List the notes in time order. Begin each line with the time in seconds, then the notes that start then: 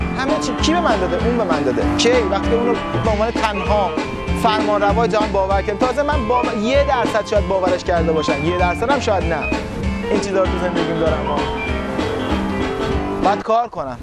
Already playing: F2 C3 F3 A3 C4 A4 D5
0.00 A1 G5
0.15 C4 A4 D5
0.26 B1 F2 D3 A3 C4 A4 D5 C6, snare, open hi-hat
0.46 F2 D3 C4 A4 D5
0.58 C2 C3 G3 A3 C4 E4 A4 C6, kick, open hi-hat
0.77 A3 C4 E4 A4
0.88 C2 C3 A3 C4 E4 A4, snare, open hi-hat
1.08 C3 A3 C4 E4 A4
1.19 F1 F2 C3 F3 A3 C4 A4 D5, kick, open hi-hat
1.39 C4 A4 D5
1.50 F#1 F2 D3 A3 C4 A4 D5, snare, open hi-hat
1.70 F2 D3 C4 A4 D5
1.80 G1 G2 D3 G3 B3 D4 E4 B4, kick, open hi-hat
2.00 G1 D4 E4 B4
2.11 D2 G2 E3 B3 D4 E4 B4, snare, open hi-hat
2.31 G2 E3 D4 E4 B4
2.43 C2 G2 D3 G3 B3 D4 E4 B4 D5, kick, open hi-hat
2.62 D4 E4 G4 B4
2.73 D2 G2 E3 B3 D4 E4 B4 D5, snare
2.92 G2 E3 D4 E4 B4 C5, floor tom
3.03 C2 C3 G3 A3 C4 E4 A4, kick, crash
3.23 A3 C4 E4 A4
3.34 C2 A3 C4 E4 A4, snare, open hi-hat
3.53 A3 C4 E4 A4 A#4 D#5
3.64 C2 C3 G3 A3 C4 E4 A4 A#4 D#5, kick, open hi-hat
3.85 A3 C4 E4 A4 A#4 D#5
3.95 C2 A3 C4 E4 G4 A4 C5, snare, open hi-hat
4.15 A3 C4 E4 G4 A4 C5
4.26 F1 D3 F3 C4 F4 G4 A4 C5, kick, open hi-hat
4.46 F1 C4 D4 F4 G4 A4 C5
4.57 C2 C4 D4 F4 G4 A4 C5, snare, open hi-hat
4.77 C4 D4 F4 G4 A4 C5
4.88 A1 D3 F3 C4 F4 A4 C5, kick, open hi-hat
5.07 C4 F4 A4 C5
5.19 C2 C4 F4 A4 C5, snare, open hi-hat
5.39 C4 F4 A4 C5
5.50 C2 C4 E4 G4 A4, kick, open hi-hat
5.69 E4 G4 A4
5.80 C2 C4 E4 G4 A4, snare, open hi-hat
6.00 E4 G4 A4
6.12 C2 C4 E4 G4 A4 C5, kick, open hi-hat
6.31 E4 G4 A4 D#5
6.42 C2 C4 E4 G4 A4, snare, open hi-hat
6.62 E4 G4 A4
6.74 C2 C4 E4 G4 A4 C5, kick, open hi-hat
6.93 C2 E4 G4 A4 A#4
7.04 G2 C4 E4 G4 A4 C5, snare, open hi-hat
7.24 E4 G4 A4
7.35 F2 C4 E4 G4 A4, kick, open hi-hat
7.54 E4 G4 A4
7.65 G2 C4 E4 G4 A4, snare, open hi-hat
7.85 E4 G4 A4, kick
7.95 F1 D3 F3 C4 F4 A4 C5, kick, open hi-hat
8.16 C4 F4 A4 C5 C6
8.28 F1 C4 F4 A4 C5 G5, snare, open hi-hat
8.47 C4 F4 A4 C5 C6
8.58 F1 D3 F3 C4 F4 A4 C5 G5, kick, open hi-hat
8.78 C4 F4 A4 C5 F#5
8.89 F1 C4 F4 A4 C5 F5, snare, open hi-hat
9.09 C4 F4 A4 C5 D#5
9.20 C2 C3 G3 A3 C4 E4 A4 G5, kick, open hi-hat
9.40 C2 A3 C4 E4 A4 D#5
9.51 G2 A3 C4 E4 A4 C5, snare, open hi-hat
9.71 A3 C4 E4 A4 A#4
9.83 F2 C3 G3 A3 C4 E4 A4 C5, kick, open hi-hat
10.03 A3 C4 E4 A4 A#4
10.14 G2 A3 C4 E4 G4 A4, snare, open hi-hat
10.33 A3 C4 E4 A4
10.45 C2 C3 G3 A3 C4 E4 A4, kick, open hi-hat
10.65 A3 C4 E4 A4
10.75 C2 C3 A3 C4 E4 A4, snare, open hi-hat
10.95 C3 A3 C4 E4 A4
11.06 C2 C3 G3 A3 C4 E4 A4, kick, open hi-hat
11.25 A3 C4 E4 A4 C6
11.36 C2 C3 A3 C4 E4 A4 A#5, snare, open hi-hat
11.56 C3 A3 C4 E4 A4 G5
11.66 C2 C3 G3 A3 C4 E4 A4 D#5, kick, open hi-hat
11.87 C2 A3 C4 E4 A4 C5
11.98 G2 C3 A3 C4 E4 A4 A#4, snare, open hi-hat
12.18 C3 A3 C4 E4 G4 A4
12.29 F2 C3 G3 A3 C4 D#4 E4 A4, kick, snare
12.49 A3 C4 E4 G4 A4
12.59 A1 C3 A3 C4 E4 A4, snare
12.79 C3 A3 C4 E4 A4, snare
12.91 G1 G2 D3 G3 B3 D4 E4 B4, kick, open hi-hat
13.10 D4 E4 B4
13.21 G1 G2 E3 B3 D4 E4 B4, snare, open hi-hat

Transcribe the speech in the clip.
همه چی. کی به من داده؟ اون به من داده. کی؟ وقتی که اونو به عنوان تنها فرمان روای جهان باور کردم. تازه من باور... یه درصد شاید باورش کرده باشم. یه درصد هم شاید نه. این چیزا رو تو زندگیم دارم ها. بعد کار کنم.